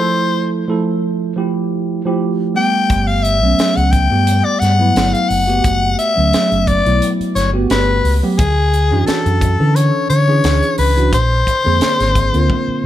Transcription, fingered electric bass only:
0, 0, Header, 1, 3, 480
1, 0, Start_track
1, 0, Tempo, 684932
1, 113, Time_signature, 4, 2, 24, 8
1, 9007, End_track
2, 0, Start_track
2, 0, Title_t, "Fingered electric bass"
2, 0, Program_c, 0, 33
2, 2033, Note_on_c, 0, 31, 81
2, 2404, Note_off_c, 0, 31, 0
2, 2404, Note_on_c, 0, 35, 79
2, 2496, Note_off_c, 0, 35, 0
2, 2642, Note_on_c, 0, 37, 74
2, 2848, Note_off_c, 0, 37, 0
2, 2882, Note_on_c, 0, 43, 77
2, 3088, Note_off_c, 0, 43, 0
2, 3235, Note_on_c, 0, 43, 77
2, 3439, Note_off_c, 0, 43, 0
2, 3473, Note_on_c, 0, 31, 79
2, 3585, Note_off_c, 0, 31, 0
2, 3714, Note_on_c, 0, 30, 84
2, 3919, Note_off_c, 0, 30, 0
2, 3955, Note_on_c, 0, 30, 97
2, 4159, Note_off_c, 0, 30, 0
2, 4329, Note_on_c, 0, 38, 76
2, 4420, Note_off_c, 0, 38, 0
2, 4566, Note_on_c, 0, 30, 72
2, 4770, Note_off_c, 0, 30, 0
2, 4807, Note_on_c, 0, 35, 73
2, 4899, Note_off_c, 0, 35, 0
2, 5154, Note_on_c, 0, 31, 79
2, 5359, Note_off_c, 0, 31, 0
2, 5397, Note_on_c, 0, 31, 82
2, 5601, Note_off_c, 0, 31, 0
2, 5634, Note_on_c, 0, 37, 79
2, 5746, Note_off_c, 0, 37, 0
2, 5880, Note_on_c, 0, 38, 92
2, 6250, Note_off_c, 0, 38, 0
2, 6250, Note_on_c, 0, 42, 88
2, 6341, Note_off_c, 0, 42, 0
2, 6488, Note_on_c, 0, 42, 78
2, 6692, Note_off_c, 0, 42, 0
2, 6729, Note_on_c, 0, 50, 81
2, 6933, Note_off_c, 0, 50, 0
2, 7077, Note_on_c, 0, 50, 77
2, 7281, Note_off_c, 0, 50, 0
2, 7316, Note_on_c, 0, 38, 78
2, 7428, Note_off_c, 0, 38, 0
2, 7559, Note_on_c, 0, 37, 81
2, 7798, Note_off_c, 0, 37, 0
2, 7798, Note_on_c, 0, 34, 103
2, 8002, Note_off_c, 0, 34, 0
2, 8174, Note_on_c, 0, 41, 74
2, 8263, Note_off_c, 0, 41, 0
2, 8410, Note_on_c, 0, 32, 73
2, 8613, Note_off_c, 0, 32, 0
2, 8651, Note_on_c, 0, 38, 80
2, 8741, Note_off_c, 0, 38, 0
2, 9007, End_track
3, 0, Start_track
3, 0, Title_t, "Muted fingered electric bass strokes"
3, 2511, Note_on_c, 9, 29, 31
3, 2581, Note_off_c, 9, 29, 0
3, 4441, Note_on_c, 9, 29, 33
3, 4511, Note_off_c, 9, 29, 0
3, 5047, Note_on_c, 9, 29, 33
3, 5117, Note_off_c, 9, 29, 0
3, 6360, Note_on_c, 9, 29, 32
3, 6430, Note_off_c, 9, 29, 0
3, 8281, Note_on_c, 9, 29, 33
3, 8351, Note_off_c, 9, 29, 0
3, 8886, Note_on_c, 9, 29, 34
3, 8956, Note_off_c, 9, 29, 0
3, 9007, End_track
0, 0, End_of_file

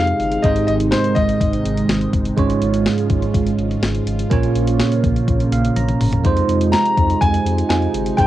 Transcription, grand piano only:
0, 0, Header, 1, 2, 480
1, 0, Start_track
1, 0, Key_signature, -4, "major"
1, 0, Tempo, 483871
1, 438, Time_signature, 4, 2, 24, 8
1, 8196, End_track
2, 0, Start_track
2, 0, Title_t, "Grand piano"
2, 0, Program_c, 0, 0
2, 0, Note_on_c, 0, 77, 89
2, 421, Note_on_c, 0, 75, 93
2, 444, Note_off_c, 0, 77, 0
2, 649, Note_off_c, 0, 75, 0
2, 664, Note_on_c, 0, 75, 89
2, 719, Note_off_c, 0, 75, 0
2, 902, Note_on_c, 0, 72, 81
2, 1141, Note_on_c, 0, 75, 98
2, 1158, Note_off_c, 0, 72, 0
2, 2070, Note_off_c, 0, 75, 0
2, 6665, Note_on_c, 0, 82, 108
2, 7151, Note_on_c, 0, 80, 108
2, 7166, Note_off_c, 0, 82, 0
2, 7614, Note_off_c, 0, 80, 0
2, 7628, Note_on_c, 0, 80, 87
2, 8106, Note_on_c, 0, 79, 100
2, 8128, Note_off_c, 0, 80, 0
2, 8161, Note_off_c, 0, 79, 0
2, 8196, End_track
0, 0, End_of_file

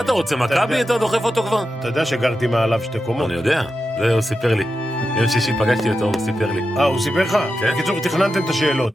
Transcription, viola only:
0, 0, Header, 1, 2, 480
1, 0, Start_track
1, 0, Key_signature, 0, "major"
1, 0, Tempo, 1030928
1, 152, Time_signature, 4, 2, 24, 8
1, 1590, Tempo, 1102941
1, 2070, Tempo, 934579
1, 2550, Tempo, 886263
1, 4393, End_track
2, 0, Start_track
2, 0, Title_t, "Viola"
2, 0, Program_c, 0, 41
2, 0, Note_on_c, 0, 74, 56
2, 152, Note_on_c, 0, 76, 52
2, 159, Note_off_c, 0, 74, 0
2, 1832, Note_off_c, 0, 76, 0
2, 2071, Note_on_c, 0, 64, 60
2, 2317, Note_on_c, 0, 62, 61
2, 2325, Note_off_c, 0, 64, 0
2, 2551, Note_on_c, 0, 64, 63
2, 2559, Note_off_c, 0, 62, 0
2, 3037, Note_on_c, 0, 65, 59
2, 3045, Note_off_c, 0, 64, 0
2, 3513, Note_off_c, 0, 65, 0
2, 3516, Note_on_c, 0, 67, 62
2, 3981, Note_off_c, 0, 67, 0
2, 3996, Note_on_c, 0, 64, 61
2, 4393, Note_off_c, 0, 64, 0
2, 4393, End_track
0, 0, End_of_file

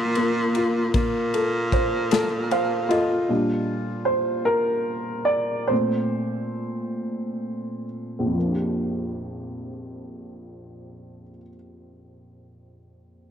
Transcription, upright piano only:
0, 0, Header, 1, 2, 480
1, 0, Start_track
1, 0, Key_signature, -2, "major"
1, 0, Tempo, 785340
1, 578, Time_signature, 6, 3, 24, 8
1, 2499, Tempo, 821918
1, 3939, Tempo, 899550
1, 4899, Tempo, 941915
1, 7420, End_track
2, 0, Start_track
2, 0, Title_t, "Upright piano"
2, 0, Program_c, 0, 0
2, 0, Control_c, 0, 64, 127
2, 0, Note_on_c, 0, 58, 69
2, 0, Note_on_c, 0, 65, 64
2, 92, Note_off_c, 0, 58, 0
2, 101, Note_on_c, 0, 58, 62
2, 333, Note_off_c, 0, 65, 0
2, 342, Note_on_c, 0, 65, 63
2, 563, Note_off_c, 0, 58, 0
2, 572, Note_on_c, 0, 58, 68
2, 573, Note_off_c, 0, 65, 0
2, 586, Control_c, 0, 64, 0
2, 687, Control_c, 0, 64, 127
2, 819, Note_on_c, 0, 69, 56
2, 1057, Note_on_c, 0, 72, 64
2, 1284, Note_off_c, 0, 69, 0
2, 1294, Note_on_c, 0, 69, 67
2, 1528, Note_off_c, 0, 72, 0
2, 1537, Note_on_c, 0, 72, 67
2, 1540, Note_on_c, 0, 77, 75
2, 1762, Note_off_c, 0, 77, 0
2, 1766, Note_on_c, 0, 65, 81
2, 1768, Note_off_c, 0, 69, 0
2, 1774, Note_on_c, 0, 75, 73
2, 1777, Note_on_c, 0, 69, 53
2, 1989, Note_off_c, 0, 58, 0
2, 1999, Note_off_c, 0, 75, 0
2, 2002, Note_off_c, 0, 72, 0
2, 2010, Note_off_c, 0, 69, 0
2, 2010, Note_on_c, 0, 46, 44
2, 2014, Note_on_c, 0, 55, 38
2, 2018, Note_on_c, 0, 62, 50
2, 2025, Control_c, 0, 64, 0
2, 2120, Control_c, 0, 64, 127
2, 2334, Note_off_c, 0, 46, 0
2, 2336, Note_off_c, 0, 55, 0
2, 2338, Note_off_c, 0, 62, 0
2, 2476, Note_on_c, 0, 72, 74
2, 2515, Note_off_c, 0, 65, 0
2, 2532, Note_off_c, 0, 72, 0
2, 2711, Note_on_c, 0, 70, 81
2, 3171, Note_off_c, 0, 70, 0
2, 3177, Note_on_c, 0, 74, 76
2, 3425, Note_on_c, 0, 72, 71
2, 3440, Note_off_c, 0, 74, 0
2, 3440, Note_on_c, 0, 46, 42
2, 3443, Note_on_c, 0, 57, 38
2, 3446, Note_on_c, 0, 60, 44
2, 3453, Control_c, 0, 64, 0
2, 3551, Control_c, 0, 64, 127
2, 4620, Note_off_c, 0, 72, 0
2, 4811, Note_on_c, 0, 34, 34
2, 4848, Note_on_c, 0, 41, 35
2, 4875, Note_off_c, 0, 46, 0
2, 4877, Note_off_c, 0, 57, 0
2, 4878, Note_off_c, 0, 60, 0
2, 4883, Note_on_c, 0, 53, 32
2, 4907, Control_c, 0, 64, 0
2, 4917, Note_on_c, 0, 58, 31
2, 4949, Note_on_c, 0, 62, 32
2, 4983, Note_on_c, 0, 67, 37
2, 4985, Control_c, 0, 64, 127
2, 6362, Note_off_c, 0, 34, 0
2, 6397, Note_off_c, 0, 41, 0
2, 6430, Note_off_c, 0, 53, 0
2, 6464, Note_off_c, 0, 58, 0
2, 6495, Note_off_c, 0, 62, 0
2, 6530, Note_off_c, 0, 67, 0
2, 7420, End_track
0, 0, End_of_file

